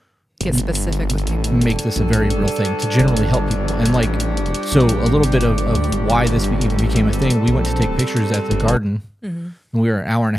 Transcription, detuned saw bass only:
0.41 G1
1.27 A1
1.96 A#1
2.99 G1
3.17 G1
4.03 A1
4.72 A#1
5.23 G1
5.75 D2
5.92 G1
6.79 A1
7.48 A#1
8.51 G1
8.68 G1

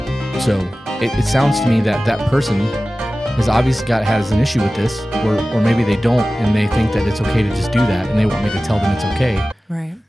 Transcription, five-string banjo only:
0.07 G4
0.20 C4
0.33 G4
0.46 G4
0.60 G4
0.73 C4
0.86 G4
0.99 C5
1.13 G#4
1.26 G#3
1.40 C4
1.53 G#4
1.66 C5
1.79 G#4
1.92 C5
2.05 G#4
2.19 D4
2.32 C5
2.46 A#4
2.60 F4
2.73 C5
2.86 F4
2.99 C5
3.13 D4
3.26 C4
3.39 C5
3.52 G4
3.65 G4
3.78 C5
3.92 G4
4.05 C5
4.19 C4
4.32 D#4
4.45 G4
4.59 C5
4.72 G4
4.85 G4
4.99 D#4
5.12 G4
5.25 G4
5.38 D#4
5.52 G4
5.64 C5
5.78 G4
5.92 G4
6.05 D#4
6.18 G4
6.31 G4
6.44 D#4
6.58 G4
6.71 C5
6.84 G4
6.97 G4
7.11 D#4
7.24 G4
7.37 G4
7.50 F4
7.64 D4
7.77 F4
7.90 D4
8.04 A#4
8.17 A#3
8.30 A#4
8.43 C5
8.57 G4
8.70 D#4
8.83 G4
8.97 D#4
9.10 G4
9.24 G3
9.37 G4

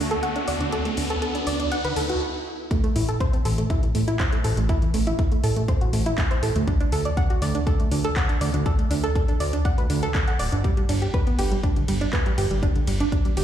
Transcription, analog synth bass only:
0.00 D2
0.48 D2
0.61 D2
0.97 D2
1.47 D2
1.85 D2
1.96 D2
2.96 A1
3.45 A1
3.83 A1
3.95 A1
4.44 A1
4.57 A1
4.94 A1
5.44 A1
5.81 A1
5.93 A1
6.43 A1
6.56 D2
6.92 D2
7.42 D2
7.80 D2
7.92 D2
8.41 D2
8.54 D2
8.91 D2
9.40 D2
9.78 D2
9.90 D2
10.39 D1
10.52 G1
10.89 G1
11.39 G1
11.76 G1
11.88 G1
12.38 G1
12.51 G1
12.87 G1
13.37 G1

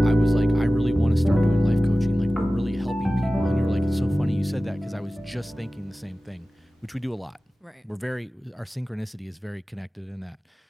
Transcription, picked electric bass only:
Already playing: A1
0.96 E1
1.31 A1
2.36 B1
3.06 B1
3.41 E1
4.11 G1
5.17 A1
5.52 D2
6.58 E2
7.28 A1

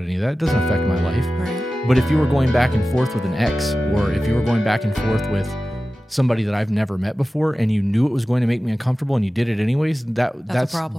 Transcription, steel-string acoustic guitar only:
0.46 E3 B3 F#4 G#4
0.96 E3 B3 F#4 G#4
1.46 E3 B3 F#4 G#4
1.71 B3 F#4 G#4
1.95 E3 A3 C#4 A4
2.47 E3 A3 C#4 A4
2.72 A3 C#4 A4
2.97 E3 A3 C#4 A4
3.46 D3 F#3 A3 D4 A4
3.97 F#3 A3 D4 A4
4.22 A3 D4 A4
4.46 F#3 A3 D4 A4
4.95 G2 D3 G3 B3 D4 G4
5.45 G3 B3 D4 G4
5.93 G3 B3 D4 G4

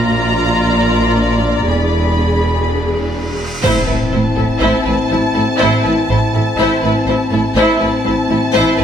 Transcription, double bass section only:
Already playing: A#1
1.66 E1
3.63 A1
3.88 A1
4.12 A1
4.37 A1
4.61 A1
4.87 A1
5.11 A1
5.36 A1
5.60 A1
5.85 A1
6.10 A1
6.33 A1
6.57 A1
6.83 A1
7.07 A1
7.33 A1
7.56 A1
7.81 A1
8.07 A1
8.31 A1
8.55 A1
8.80 A1

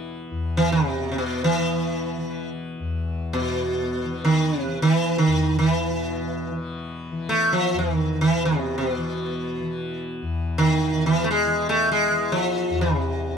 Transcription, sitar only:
0.57 E3
0.72 C3
1.12 C3
1.18 B2
1.44 E3
3.33 B2
4.25 D#3
4.62 C3
4.82 D#3
4.93 E3
5.18 D#3
5.59 D#3
5.70 E3
7.29 A3
7.53 F3
7.79 D#3
8.21 E3
8.45 C3
8.78 C3
8.89 B2
10.58 D#3
11.06 E3
11.24 A3
11.31 G#3
11.69 A3
11.92 G#3
12.32 F3
12.81 C3

